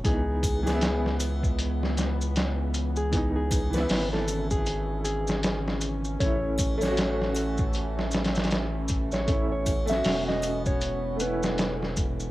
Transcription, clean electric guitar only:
X:1
M:4/4
L:1/16
Q:"Swing 16ths" 1/4=78
K:C#m
V:1 name="Clean electric guitar"
G3 G3 z8 z G- | G G2 B2 A2 G3 G3 z3 | c3 c3 z8 z c- | c c2 e2 d2 c3 B3 z3 |]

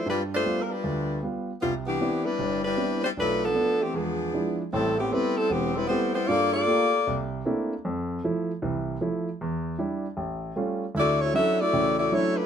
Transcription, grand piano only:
X:1
M:4/4
L:1/8
Q:"Swing" 1/4=154
K:C
V:1 name="Grand piano"
G,,2 [G,B,F] z D,,2 [G,B,F] z | C,,2 [B,CDE] z G,,,2 [B,CDE] z | B,,,2 [A,B,D] z [E,,^G,]2 [F,G,DE] z | [K:Am] [A,,,A,,]2 [A,B,CG] z E,,,2 [A,B,CG] z |
G,,2 [A,_B,FG] z C,,2 [A,B,CDE] z | F,,2 [F,A,E] z [C,,E,]2 [F,A,E] z | E,,2 [G,DE] z A,,,2 [G,A,^C^E] z | D,,2 [^F,^CDE] z [A,,,^C,]2 [F,CDE] z |]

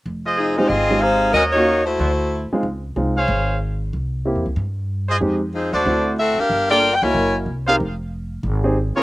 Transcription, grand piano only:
X:1
M:4/4
L:1/8
Q:"Swing" 1/4=186
K:Cphr
V:1 name="Grand piano"
z3 [A,CEG] z [A,CEG]3 | z [B,DF_G] z4 z [A,CEF] | z2 [A,CEF] z4 z | z2 [B,C=EG] z4 z |
[A,CEG] z3 [=A,C=E^F]3 z | z [B,=DF=A] z [B,=E_G_e]3 z [C_E=GB] | z4 z [CEGA] z [CDFB] |]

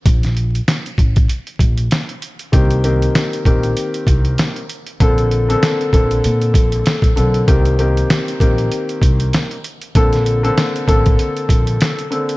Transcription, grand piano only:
X:1
M:4/4
L:1/16
Q:"Swing 16ths" 1/4=97
K:Cdor
V:1 name="Grand piano"
z16 | [E,B,CG]2 [E,B,CG]4 [E,B,CG]6- [E,B,CG] z3 | [D,B,CA]3 [D,B,CA]3 [D,B,CA]6- [D,B,CA] z [D,B,CA]2 | [E,B,CG]2 [E,B,CG]4 [E,B,CG]6- [E,B,CG] z3 |
[D,B,CA]3 [D,B,CA]3 [D,B,CA]6- [D,B,CA] z [D,B,CA]2 |]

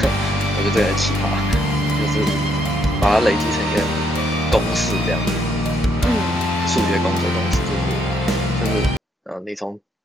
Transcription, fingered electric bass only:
X:1
M:4/4
L:1/8
Q:1/4=80
K:Gm
V:1 name="Fingered electric bass" clef=bass
G,,,2 G,,,2 D,,4 | E,,2 E,,2 B,,,4 | F,,2 F,,2 C,,4 |]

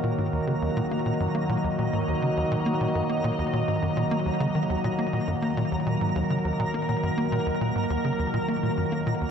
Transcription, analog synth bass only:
X:1
M:4/4
L:1/16
Q:1/4=103
K:Ebm
V:1 name="Analog synth bass" clef=bass
B,, A,, E,, D, E,, B,, B, B,, G,, B, B,, E,, B,, A,, E,, D, | E,, B,, B, B,, G,, B, B,, E,, B,, A,, G,, B,, B, E,, D, E, | E,, B,, B, B,, G,, B, B,, E,, B,, A,, E,, D, E,, B,, B, B,, | G,, B, B,, E,, B,, A,, E,, D, E,, B,, B, B,, G,, B, B,, E,, |]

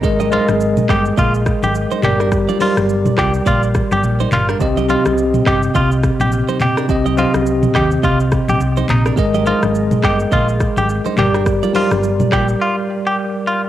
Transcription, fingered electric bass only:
X:1
M:4/4
L:1/16
Q:"Swing 16ths" 1/4=105
K:Cm
V:1 name="Fingered electric bass" clef=bass
A,,,3 A,,,3 G,,,2 B,,,3 A,,,2 z G,,,2- | G,,,2 z G,,,3 C,,2 B,,,3 G,,, B,,,2 G,,,2 | C,,3 C,,3 G,,,2 C,,3 B,,,2 z3 | C,,3 C,,3 E,,2 C,,3 B,,, C,,2 B,,,2 |
A,,,3 A,,,3 G,,,2 B,,,3 A,,,2 z G,,,2- | G,,,2 z G,,,3 B,,,2 z8 |]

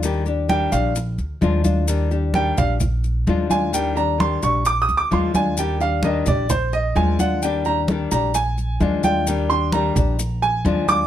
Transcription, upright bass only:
X:1
M:4/4
L:1/8
Q:1/4=130
K:Eb
V:1 name="Upright bass" clef=bass
E,,3 B,,,2 D,, E,,2- | E,,3 B,,,3 E,,2- | E,,3 B,,,2 D,, E,,2- | E,,3 B,,,3 E,,2- |
E,,3 B,,,3 E,,2- | E,,3 B,,,3 E,,2 |]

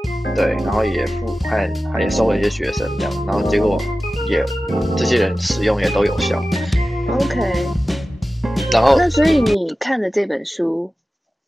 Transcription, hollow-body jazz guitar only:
X:1
M:4/4
L:1/8
Q:"Swing" 1/4=176
K:Bbdor
V:1 name="Hollow-body jazz guitar"
z8 | z8 | z8 | z8 |
[B,DAc] z3 [B,DAc] z3 | z [B,DAc] z6 | z [B,DAc] z6 |]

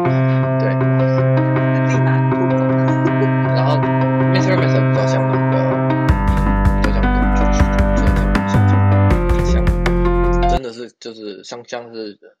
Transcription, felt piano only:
X:1
M:4/4
L:1/8
Q:1/4=159
K:Cm
V:1 name="Felt piano" clef=bass
C,2 C,2 C, C C, E | C,2 C,2 C, C C, E | C,2 C,2 C, C C, E | C,2 C,2 C, C C, E |
G,,2 G,,2 G,, =B, G,, D | G,,2 G,,2 G,, =B, G,, D | F,2 F,2 F, F F, f |]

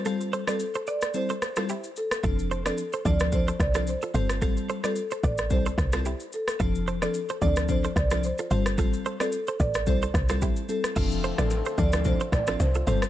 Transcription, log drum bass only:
X:1
M:4/4
L:1/16
Q:"Swing 16ths" 1/4=110
K:C
V:1 name="Log drum bass" clef=bass
z16 | F,,,4 z2 D,,4 C,,3 z G,,,2- | G,,,2 z4 A,,,2 C,,2 C,,3 z3 | F,,,4 z2 D,,4 C,,3 z G,,,2- |
G,,,2 z4 A,,,2 C,,2 C,,3 z3 | F,,,3 A,,,2 z D,,3 z A,,,2 C,,2 G,,,2 |]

